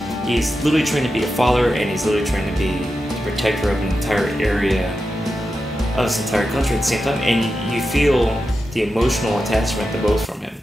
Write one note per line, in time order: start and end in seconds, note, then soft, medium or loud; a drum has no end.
0.00 0.33 G2 medium
0.00 0.35 G3 medium
0.00 0.35 D4 medium
0.00 0.37 D4 medium
0.00 0.36 G4 loud
0.00 0.37 G4 medium
0.00 0.35 D5 medium
0.10 snare medium
0.23 snare medium
0.34 0.60 D2 medium
0.34 0.62 D3 medium
0.34 0.64 A3 loud
0.34 0.64 D4 loud
0.34 4.67 F#4 medium
0.34 4.68 A4 medium
0.34 4.68 D5 medium
0.34 kick loud
0.34 snare loud
0.34 crash loud
0.63 0.89 D2 medium
0.63 0.91 D3 medium
0.63 0.92 A3 medium
0.63 0.92 D4 loud
0.63 ride medium
0.63 tambourine medium
0.90 1.16 D2 medium
0.90 1.17 D3 medium
0.90 1.18 A3 medium
0.90 1.19 D4 medium
0.90 snare loud
0.90 ride loud
0.90 tambourine loud
1.18 1.43 G2 medium
1.18 1.44 D3 medium
1.18 1.45 A3 loud
1.18 1.46 D4 loud
1.18 ride medium
1.18 tambourine medium
1.45 1.70 D2 medium
1.45 1.71 D3 medium
1.45 1.73 A3 medium
1.45 1.74 D4 loud
1.45 kick loud
1.45 snare loud
1.45 ride medium
1.45 tambourine medium
1.73 2.00 D3 medium
1.73 1.97 D3 medium
1.73 2.02 A3 medium
1.73 2.02 D4 medium
1.73 ride medium
1.73 tambourine soft
2.01 2.25 D2 medium
2.01 2.27 D3 medium
2.01 2.28 A3 loud
2.01 2.29 D4 loud
2.01 snare loud
2.01 ride medium
2.01 tambourine loud
2.28 2.52 D2 medium
2.28 2.54 D3 medium
2.28 2.56 A3 medium
2.28 2.56 D4 medium
2.28 kick medium
2.28 ride medium
2.28 tambourine medium
2.55 2.79 D2 medium
2.55 2.82 D3 loud
2.55 2.84 A3 loud
2.55 2.84 D4 loud
2.55 kick loud
2.55 snare loud
2.55 ride loud
2.83 3.07 D2 medium
2.83 3.09 D3 medium
2.83 3.10 A3 medium
2.83 3.10 D4 medium
2.83 ride medium
2.83 tambourine medium
3.09 3.56 B1 medium
3.09 3.37 D3 medium
3.09 3.38 A3 medium
3.09 3.39 D4 medium
3.09 snare loud
3.09 ride loud
3.09 tambourine loud
3.35 3.62 D3 loud
3.35 3.64 A3 loud
3.35 ride medium
3.35 tambourine medium
3.40 3.64 D4 loud
3.63 3.87 A2 medium
3.63 3.89 D3 medium
3.63 3.90 A3 medium
3.63 3.90 D4 medium
3.63 kick loud
3.63 snare loud
3.63 ride loud
3.63 tambourine medium
3.90 4.14 A1 medium
3.90 4.16 D3 medium
3.90 4.17 A3 medium
3.90 4.18 D4 loud
3.90 kick medium
3.90 ride medium
3.90 tambourine soft
4.17 4.42 D2 medium
4.17 4.43 D3 medium
4.17 4.44 A3 medium
4.17 4.45 D4 loud
4.17 snare loud
4.17 ride loud
4.17 tambourine loud
4.44 4.68 G#1 loud
4.44 4.70 D3 medium
4.44 4.71 A3 medium
4.44 4.71 D4 medium
4.44 kick medium
4.44 ride medium
4.44 tambourine medium
4.70 4.95 A1 medium
4.70 4.98 A2 loud
4.70 5.00 E3 loud
4.70 5.00 A3 loud
4.70 6.58 A4 medium
4.70 kick loud
4.70 snare loud
4.70 ride medium
4.75 6.58 E4 medium
4.75 6.59 C#5 medium
4.98 5.23 A1 medium
4.98 5.24 A2 medium
4.98 5.27 E3 loud
4.98 5.26 A3 loud
4.98 ride medium
4.98 tambourine medium
5.25 5.50 A1 medium
5.25 5.52 A2 medium
5.25 5.53 E3 medium
5.25 5.54 A3 medium
5.25 snare loud
5.25 ride medium
5.25 tambourine loud
5.53 5.77 D2 loud
5.53 5.79 A2 medium
5.53 5.81 E3 loud
5.53 5.81 A3 loud
5.53 ride medium
5.53 tambourine medium
5.79 6.03 A1 medium
5.79 6.06 A2 medium
5.79 6.08 E3 loud
5.79 6.07 A3 medium
5.79 kick loud
5.79 snare loud
5.79 ride medium
5.79 tambourine medium
6.07 6.32 A2 medium
6.07 6.31 A2 loud
6.07 6.33 E3 medium
6.07 6.33 A3 medium
6.07 ride medium
6.07 tambourine soft
6.33 6.58 C#2 medium
6.33 6.58 A2 medium
6.33 6.59 E3 loud
6.33 6.60 A3 loud
6.33 snare loud
6.33 ride medium
6.33 tambourine medium
6.59 6.84 C2 medium
6.59 6.83 C3 loud
6.59 6.85 G3 loud
6.59 6.86 C4 loud
6.59 8.44 E4 medium
6.59 8.45 G4 medium
6.59 8.45 C5 medium
6.59 kick loud
6.59 tambourine medium
6.59 crash loud
6.84 7.11 C2 medium
6.84 7.12 C3 loud
6.84 7.12 G3 loud
6.84 7.13 C4 loud
6.84 snare loud
6.89 tambourine soft
7.13 7.38 C2 medium
7.13 7.39 C3 medium
7.13 7.41 G3 loud
7.13 7.41 C4 medium
7.13 ride medium
7.13 tambourine medium
7.40 7.88 A1 medium
7.40 7.67 C3 loud
7.40 7.68 G3 medium
7.40 7.69 C4 loud
7.40 snare loud
7.40 ride loud
7.40 tambourine medium
7.68 7.93 C3 medium
7.68 7.94 G3 medium
7.68 7.94 C4 loud
7.68 ride medium
7.68 tambourine medium
7.93 8.18 G2 medium
7.93 8.21 C3 medium
7.93 8.21 G3 loud
7.93 8.22 C4 loud
7.93 kick loud
7.93 snare loud
7.93 ride loud
7.93 tambourine medium
8.20 8.45 G#1 medium
8.20 8.47 C3 medium
8.20 8.47 G3 medium
8.20 8.48 C4 medium
8.20 kick medium
8.20 ride medium
8.20 tambourine soft
8.49 kick loud
8.49 crash loud
9.00 9.18 A1 medium
9.00 9.83 A2 loud
9.00 9.80 E3 loud
9.00 10.25 E4 medium
9.00 10.25 A4 medium
9.00 10.25 C#5 medium
9.00 kick loud
9.00 snare loud
9.00 crash loud
9.05 9.79 A3 loud
9.27 9.47 A1 medium
9.27 ride medium
9.27 tambourine medium
9.42 tambourine soft
9.53 9.72 A1 medium
9.53 kick loud
9.53 snare loud
9.53 ride loud
9.53 tambourine loud
9.79 10.25 E3 medium
9.79 10.25 A3 medium
9.79 ride medium
9.84 10.00 A1 loud
9.84 10.25 A2 medium
10.07 10.25 A1 medium
10.07 kick loud
10.07 snare loud
10.07 ride loud
10.07 tambourine soft
10.20 tambourine soft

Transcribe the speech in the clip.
he's literally trying to be a father and he's literally trying to be the protector of an entire area of this entire country at the same time and you, feel the emotional attachment that both from him.